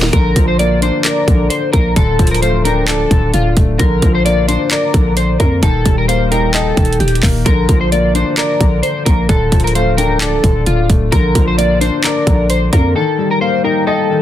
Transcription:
Already playing: D#1 D#3 G3 A#3 D#4 D#5
0.02 snare
0.13 A#1 D3 A#4, kick, closed hi-hat
0.36 A#1 F3, kick, closed hi-hat
0.48 C5
0.59 A#3 D5, closed hi-hat
0.82 D4 C5, closed hi-hat
1.05 A#4 D5, clap, closed hi-hat
1.28 A#1 D3, kick, closed hi-hat
1.50 C5, closed hi-hat
1.73 A#1 A#3 A#4, kick, closed hi-hat
1.96 D1 D3 A4, kick, closed hi-hat
2.19 D1 F3, kick, closed hi-hat
2.27 closed hi-hat
2.31 A#4, closed hi-hat
2.42 A3 C5 F5, closed hi-hat
2.65 D4 A#4 G5, closed hi-hat
2.87 A4 D5, clap, closed hi-hat
3.11 D1 D3, kick, closed hi-hat
3.34 D1 F4, closed hi-hat
3.57 D1 A3, kick, closed hi-hat
3.79 A#1 D3 A#4, kick, closed hi-hat
4.02 A#1 F3, kick, closed hi-hat
4.15 C5
4.25 A#3 D5, closed hi-hat
4.48 D4 C5, closed hi-hat
4.71 A#4 D5, clap, closed hi-hat
4.94 A#1 D3, kick, closed hi-hat
5.17 C5, closed hi-hat
5.40 F2 A#3 A#4, kick, closed hi-hat
5.62 D#1 D#3 A4, kick, closed hi-hat
5.85 D#1 G3, kick, closed hi-hat
5.98 A#4
6.08 A#3 C5 F5, closed hi-hat
6.31 D#4 A#4 G5, closed hi-hat
6.54 A4 D#5, clap, closed hi-hat
6.77 D#1 D#3, kick, closed hi-hat
6.85 closed hi-hat
6.93 closed hi-hat
7.00 D#1 G4, closed hi-hat
7.08 closed hi-hat
7.15 closed hi-hat
7.23 D#1 A#3, kick, clap, open hi-hat
7.46 A#1 D3 A#4, kick, closed hi-hat
7.69 A#1 F3, kick, closed hi-hat
7.81 C5
7.92 A#3 D5, closed hi-hat
8.15 D4 C5, closed hi-hat
8.37 A#4 D5, clap, closed hi-hat
8.61 A#1 D3, kick, closed hi-hat
8.83 C5, closed hi-hat
9.05 A#1 A#3 A#4, kick, closed hi-hat
9.29 D1 D3 A4, kick, closed hi-hat
9.52 D1 F3, kick, closed hi-hat
9.60 closed hi-hat
9.64 A#4, closed hi-hat
9.75 A3 C5 F5, closed hi-hat
9.97 D4 A#4 G5, closed hi-hat
10.20 A4 D5, clap, closed hi-hat
10.44 D1 D3, kick, closed hi-hat
10.66 D1 F4, closed hi-hat
10.90 D1 A3, kick, closed hi-hat
11.12 A#1 D3 A#4, kick, closed hi-hat
11.35 A#1 F3, kick, closed hi-hat
11.48 C5
11.58 A#3 D5, closed hi-hat
11.81 D4 C5, closed hi-hat
12.04 A#4 D5, clap, closed hi-hat
12.27 A#1 D3, kick, closed hi-hat
12.50 C5, closed hi-hat
12.73 F2 A#3 A#4, kick, closed hi-hat
12.95 D#3 A4
13.18 G3
13.31 A#4
13.41 A#3 C5 F5
13.64 D#4 A#4 G5
13.87 A4 D#5
14.10 D#3

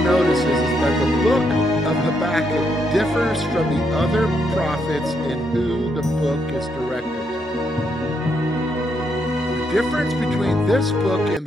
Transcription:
Already playing: D#2 D#3 B3 D#4 D#5
0.05 C#4 F#4 C#5 D#5 A#5
0.29 B4
0.41 B3 B4
0.53 D#5
0.77 B3 D#4 G#4
1.02 D#3
1.16 F#4
1.26 B3
1.34 G#2
1.39 G#3
1.43 D#4
1.48 G#1 G#2 G#3 D#5 G#5
1.52 D#4
1.75 D#3
1.87 B3 F5
2.00 D#4
2.24 D#5 G#5
2.50 A#4
2.74 D#5
2.99 A#3 D#4 F4 C#5
3.24 D#3
3.37 G#3 B4
3.51 A#3
3.56 D#3
3.61 A#3
3.66 F#3
3.70 C#5
3.74 D#2 A#3 F4 A#4 A#5
4.00 A#2
4.27 F#4
4.51 C#4 D#4 C#5
4.78 A#4
4.89 B3
5.03 C#5
5.26 A#3 F#4
5.53 A#2
5.64 G#3
5.79 A#3
5.85 D#3
5.90 A#3
5.94 F#4
5.99 D#2 D#4 F#4 C#5
6.03 D#2 C#5 A#5, triangle
6.29 A#3
6.54 C#5
6.79 F#4
7.05 A#3
7.29 F#4
7.54 A#3
7.77 A#2
8.02 A#3
8.08 D#3
8.12 B3
8.17 F#4
8.21 B4 B5
8.26 D#2
8.51 B3
8.75 B4
9.00 F#4
9.24 B3
9.50 F#4
9.73 B3
9.97 D#3
10.23 B3
10.27 G#2
10.32 A#3
10.36 D#4
10.41 G#1 D#4 G#4
10.45 G#2 A#4 G#5
10.70 D#4
10.95 A#4
11.19 G#4

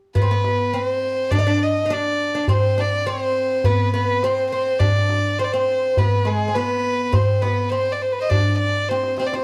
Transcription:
0.15 B3 B4, darbuka dum
0.22 C4
0.31 B3
0.44 darbuka tek
0.73 C4 B4
0.86 C5
1.02 darbuka ka
1.31 D4 D5, darbuka dum
1.39 D#4
1.47 D4
1.63 D#5
1.86 D#4
1.90 D4 D5, darbuka tek
2.20 darbuka ka
2.35 D4
2.48 C4 C5, darbuka dum
2.77 D4 D5, darbuka tek
3.07 C4 C5
3.36 darbuka ka
3.64 B3 B4, darbuka dum
3.94 B3 B4, darbuka ka
4.23 C4 C5, darbuka tek
4.51 C4 C5, darbuka ka
4.79 D4 D5, darbuka dum
5.10 darbuka tek
5.39 C4 C5
5.44 D5
5.53 C4 C5
5.68 darbuka ka
5.97 B3 B4, darbuka dum
6.25 G#3 G#4, darbuka ka
6.48 C4
6.55 B3 B4, darbuka tek
7.12 C4 C5, darbuka dum
7.42 B3 B4, darbuka tek
7.70 C4 C5
7.92 D5
8.01 C5, darbuka ka
8.12 B4
8.20 C5 D#5
8.29 D4 D5, darbuka dum
8.46 darbuka ka
8.58 D5
8.89 C4 C5, darbuka tek
9.03 darbuka ka
9.18 C4 C5, darbuka tek
9.27 D5
9.33 C4 C5, darbuka ka

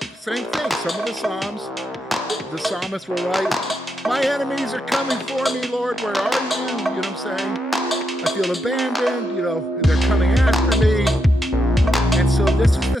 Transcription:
Already playing: C4 F4 A#4 D#5
0.01 kick, closed hi-hat
0.29 A#1
0.36 closed hi-hat
0.54 kick, clap
0.64 low woodblock
0.72 clap, closed hi-hat
0.89 C2, tambourine, low woodblock
0.94 low woodblock
0.99 low woodblock
1.03 closed hi-hat, low woodblock
1.17 closed hi-hat
1.24 low woodblock
1.35 C2
1.42 C2, kick, closed hi-hat
1.73 C5
1.77 closed hi-hat
1.95 kick
2.12 clap, closed hi-hat
2.30 F5, tambourine, low woodblock
2.40 kick
2.58 closed hi-hat
2.65 tambourine, low woodblock
2.82 kick, closed hi-hat
3.10 A#1
3.17 closed hi-hat
3.35 kick, clap
3.45 low woodblock
3.52 clap
3.63 tambourine
3.70 tambourine, low woodblock
3.87 closed hi-hat
3.98 closed hi-hat
4.05 D#2, low woodblock
4.15 closed hi-hat
4.22 C#2, kick, closed hi-hat
4.40 A#4
4.58 closed hi-hat
4.75 kick
4.80 D#5
4.93 clap, closed hi-hat
5.10 tambourine, low woodblock
5.20 kick
5.28 closed hi-hat
5.38 closed hi-hat
5.45 tambourine, low woodblock
5.63 kick, closed hi-hat
5.91 G#1
5.98 closed hi-hat
6.15 kick, clap
6.26 low woodblock
6.33 clap, closed hi-hat
6.51 C#2, tambourine, low woodblock
6.68 closed hi-hat
6.78 closed hi-hat
6.86 low woodblock
6.96 C#2
7.03 C#2, kick, closed hi-hat
7.38 G#4, closed hi-hat
7.56 kick
7.73 clap, closed hi-hat
7.91 tambourine, low woodblock
8.01 kick
8.09 closed hi-hat
8.19 closed hi-hat
8.26 tambourine, low woodblock
8.43 kick, closed hi-hat
8.54 tambourine
8.72 G#1
8.79 closed hi-hat
8.96 kick, clap
9.07 closed hi-hat, low woodblock
9.84 C2, kick, crash
10.02 closed hi-hat
10.37 kick, closed hi-hat
10.47 low woodblock
10.54 clap
10.63 A#4
10.72 closed hi-hat, tambourine, low woodblock
10.82 kick
11.07 closed hi-hat, tambourine, low woodblock
11.24 kick
11.42 closed hi-hat
11.52 A#1
11.77 kick, closed hi-hat
11.87 low woodblock
11.94 clap
12.12 C2, closed hi-hat, tambourine, low woodblock
12.47 closed hi-hat, low woodblock
12.57 C2
12.65 C2, kick
12.82 closed hi-hat

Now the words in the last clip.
same thing. Some of the Psalms, the psalmist will write, My enemies are coming for me, Lord, where are you? You know what I'm saying? I feel abandoned, you know, they're coming after me. And so this is the